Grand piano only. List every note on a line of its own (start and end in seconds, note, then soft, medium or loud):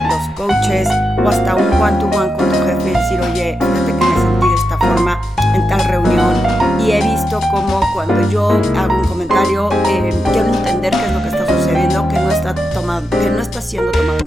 0.05 0.10 A5 medium
0.09 0.47 A#5 medium
0.49 0.83 F#5 medium
0.86 0.91 F5 medium
0.90 1.28 F#5 medium
1.17 1.55 A#3 medium
1.17 1.55 C4 soft
1.17 1.56 F4 medium
1.17 1.56 F#4 medium
1.32 1.58 F5 medium
1.57 2.10 G3 medium
1.57 2.10 C4 medium
1.57 2.11 C#4 medium
1.57 2.11 F4 medium
1.57 1.72 D#5 medium
1.72 2.10 G5 medium
2.12 2.51 D#5 medium
2.39 2.91 G3 medium
2.39 2.91 C4 medium
2.39 2.91 C#4 medium
2.39 2.92 F4 medium
2.52 2.91 D#5 medium
2.95 3.72 F5 medium
3.60 4.13 G3 medium
3.60 4.13 C4 medium
3.60 4.13 C#4 medium
3.60 4.13 F4 medium
4.01 4.43 C6 medium
4.15 4.39 F#3 medium
4.15 4.39 A#3 medium
4.15 4.39 C4 medium
4.15 4.39 F4 medium
4.42 4.80 C#6 loud
4.81 4.95 F#3 medium
4.81 4.96 A#3 medium
4.81 4.96 C4 medium
4.81 4.96 F4 medium
4.81 4.97 A#5 loud
4.97 5.39 C6 medium
5.38 5.76 G#5 medium
5.79 6.21 G#5 medium
6.04 6.57 F#3 medium
6.04 6.57 A#3 medium
6.04 6.57 B3 medium
6.04 6.57 D#4 medium
6.18 6.45 F#5 medium
6.44 6.58 F5 medium
6.60 7.22 G3 medium
6.60 7.22 C4 medium
6.60 7.22 C#4 medium
6.60 7.22 F4 medium
6.60 6.98 A#5 medium
7.01 7.41 G5 medium
7.42 7.80 G5 medium
7.82 8.59 A#5 medium
8.09 8.22 G3 medium
8.09 8.21 A#3 medium
8.09 8.22 D4 medium
8.09 8.22 F4 medium
8.49 9.01 G#3 medium
8.49 9.01 A#3 medium
8.49 9.02 D#4 medium
8.49 9.02 E4 medium
8.90 9.27 A#5 medium
9.29 9.43 G#3 medium
9.29 9.43 C4 medium
9.29 9.43 D#4 medium
9.29 9.43 G4 medium
9.29 9.72 C6 loud
9.70 10.23 G#3 medium
9.70 10.23 C4 medium
9.70 10.23 D#4 medium
9.70 10.23 G4 medium
9.70 9.86 G#5 medium
9.84 10.23 A#5 medium
10.25 11.40 G#3 medium
10.25 11.40 C4 medium
10.25 11.40 D4 medium
10.25 11.40 G4 medium
10.25 10.65 G5 medium
10.66 10.72 G5 medium
10.92 11.31 F5 medium
11.33 11.47 D5 medium
11.48 12.62 G3 medium
11.48 12.62 C4 medium
11.48 12.62 C#4 soft
11.48 12.63 F4 medium
11.48 11.73 D#5 medium
11.75 12.17 G5 medium
12.16 12.29 F5 medium
12.31 12.37 D#5 medium
12.56 13.48 D5 medium
13.12 13.35 G#3 medium
13.12 13.35 C4 medium
13.12 13.35 D4 medium
13.12 13.35 G4 medium
13.78 13.92 A#4 medium
13.94 14.18 A#4 medium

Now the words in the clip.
los coaches o hasta un one-to-one con tu jefe y decir, oye, fíjate que me sentí de esta forma en tal reunión y he visto como cuando yo hago un comentario, eh, quiero entender qué es lo que está sucediendo, que no está, tomado, que no está siendo tomado en